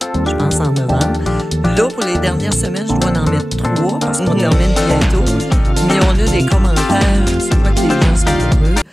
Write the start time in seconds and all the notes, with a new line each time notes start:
Already playing: A4 A5
0.01 C4 F4 A4, closed hi-hat
0.14 D#2 G3 C4 F4 A4, closed hi-hat
0.26 D#3 F3 D4 F4 G4, closed hi-hat
0.40 G2, closed hi-hat
0.51 D#2, closed hi-hat
0.64 muted clean electric guitar stroke, closed hi-hat
0.76 muted clean electric guitar stroke, closed hi-hat
0.89 D#2 D#3 F3 D4 G4, closed hi-hat
1.01 D4 F4 G4, closed hi-hat
1.15 closed hi-hat
1.26 A#1 D4 F4 G4, closed hi-hat
1.40 closed hi-hat
1.51 D#2, muted clean electric guitar stroke, closed hi-hat
1.64 A#1 D4 F4 G4, closed hi-hat
1.76 F3 D4 D#4 G4, closed hi-hat
1.90 closed hi-hat
2.01 D4 F4 G4, closed hi-hat
2.15 D#2 F3 D4 D#4 G4, closed hi-hat
2.26 D3 A#3 C4 A4, closed hi-hat, tambourine
2.40 G2, closed hi-hat
2.51 A#1, muted clean electric guitar stroke, closed hi-hat
2.65 muted clean electric guitar stroke, closed hi-hat
2.76 muted clean electric guitar stroke, closed hi-hat
2.89 A#1 D3 A#3 C4 A4, closed hi-hat
3.01 C4 D4 A4, closed hi-hat
3.15 closed hi-hat, tambourine
3.26 F2 C4 D4 A4, closed hi-hat
3.40 closed hi-hat, tambourine
3.51 A#1, muted clean electric guitar stroke, closed hi-hat
3.65 A#2 C4 D4 A4, closed hi-hat
3.76 D3 A#3 C4 A4 A5, closed hi-hat
3.89 closed hi-hat
4.01 D3 A#3 C4 D4 A4 A#4 F5, closed hi-hat
4.15 closed hi-hat
4.26 A#2 D3 A#3 C4 A4 D5, closed hi-hat
4.40 closed hi-hat
4.51 C2 D#3 C4 D4 D#4 F4 A4 D5 F5, kick, closed hi-hat, crash, cabasa
4.65 closed hi-hat, cabasa
4.76 C4 D4 D#4 A4, open hi-hat, cabasa
4.89 C2 D#3 C4 A4 D5, closed hi-hat, cabasa
5.01 kick, snare, closed hi-hat, cabasa
5.15 closed hi-hat, cabasa
5.27 A2, muted clean electric guitar stroke, open hi-hat, cabasa
5.40 closed hi-hat, cabasa
5.52 C2 C4 D4 D#4 A4, kick, closed hi-hat, cabasa
5.65 C3, closed hi-hat, cabasa
5.76 D#3 C4 D4 A4, open hi-hat, cabasa
5.90 C4 D4 D#4 A4, closed hi-hat, cabasa
6.01 D#3 C4 D4 A4, kick, snare, closed hi-hat, cabasa
6.15 C2, closed hi-hat, cabasa
6.27 D#3 C4 D4 A4, muted clean electric guitar stroke, open hi-hat, cabasa
6.39 C3, closed hi-hat, cabasa
6.51 G2 C4 F4 G4 A4, kick, closed hi-hat, cabasa
6.65 closed hi-hat, cabasa
6.76 C4 F4 G4 A4, open hi-hat, cabasa
6.89 G2 F3 A3 C4 G4, closed hi-hat, cabasa
7.01 kick, snare, closed hi-hat, cabasa
7.15 closed hi-hat, cabasa
7.26 F2, muted clean electric guitar stroke, snare, open hi-hat, cabasa
7.40 closed hi-hat, cabasa
7.52 G2 C4 F4 G4 A4, kick, closed hi-hat, cabasa
7.65 G1, closed hi-hat, cabasa
7.76 F3 A3 C4 G4, open hi-hat, cabasa
7.90 C4 F4 G4 C5, closed hi-hat, cabasa
8.01 F3 A3 C4 G4, kick, snare, closed hi-hat, cabasa
8.14 D#2, closed hi-hat, cabasa
8.27 D#3 G3 D4 D#4 F4 G4 D5, open hi-hat, cabasa
8.39 A#1, closed hi-hat, cabasa
8.52 D#2, kick, closed hi-hat, cabasa
8.65 closed hi-hat, cabasa
8.76 D#4 F4 G4 D5, open hi-hat, cabasa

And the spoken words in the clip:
je pense, en novembre. Là, pour les dernières semaines, je dois en mettre trois parce qu'on termine bientôt. Mais on a des commentaires. Tu vois que les gens sont heureux.